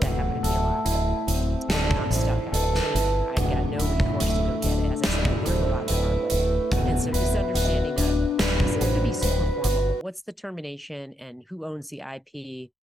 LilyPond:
<<
  \new Staff \with { instrumentName = "Vibraphone" } { \time 4/4 \key d \mixolydian \tempo 4 = 72 fis''8 e''4 r8 d''8 c''8 b'4 | fis''8 e''4 r8 d''8 c''8 b'4 | fis''8 e''4 r8 d''8 c''8 b'4 | }
  \new Staff \with { instrumentName = "Clean electric guitar" } { \time 4/4 \key d \mixolydian a,8 a'8 e'8 c'8 a'8 e'8 a'8 e'8 | d,8 e'8 a8 d8 e'8 a8 e'8 a8 | b,8 b'8 fis'8 d'8 b'8 fis'8 b'8 fis'8 | }
  \new Staff \with { instrumentName = "Fingered electric bass" } { \clef bass \time 4/4 \key d \mixolydian d,,8 d,,8 d,,8 d,,8 d,,8 a,,8 d,,8 g,,8 | d,,8 d,,8 d,,8 d,,8 d,,8 d,,8 d,,8 d,,8 | d,,8 d,,8 d,,8 d,,8 d,,8 a,,8 d,,8 g,,8 | }
  \new DrumStaff \with { instrumentName = "Drums" } \drummode { \time 4/4 <hh bd>8 hh8 hh8 hh8 <hh sn>16 bd16 hh8 hh16 sn16 hh8 | <hh bd>8 hh16 bd16 hh8 hh8 <hh sn>16 bd16 hh8 hh8 hh8 | <hh bd>8 hh8 hh8 hh8 <hh sn>16 bd16 hh8 hh8 hh8 | }
>>